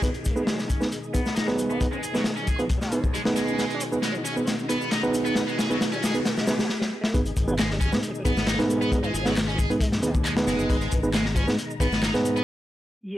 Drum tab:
HH |xxx-x-x-x-x-x-x-|x-x-xxxxx-x-x-x-|xxx-x-x-x-x-x-x-|x-x-xxxxx-x-----|
SH |xxxxxxxxxxxxxxxx|xxxxxxxxxxxxxxxx|xxxxxxxxxxxxxxxx|xxxxxxxxxxxx----|
CP |----------------|----------------|----------------|----------------|
SD |----oo-o---ooo--|---oo----o---oo-|o---o---o---o---|o-o-o-o-oooooo-o|
BD |o-o---o---o-----|o-----o-o--o----|----------------|----------------|

HH |xxx-x-x-x-x-x-x-|x-x-xxxxx-x-x-x-|xxx-x-x-x-x-x-x-|
SH |xxxxx-xxxxxxxxxx|xxxxx-xxxxxxxxxx|xxxxx-xxxxxxxxxx|
CP |----x-------x---|----x-------x---|----x-------x---|
SD |----oo-o---ooo--|---oo----o---oo-|----oo-o---ooo--|
BD |o-o---o---o-----|o-----o-o--o----|o-o---o---o-----|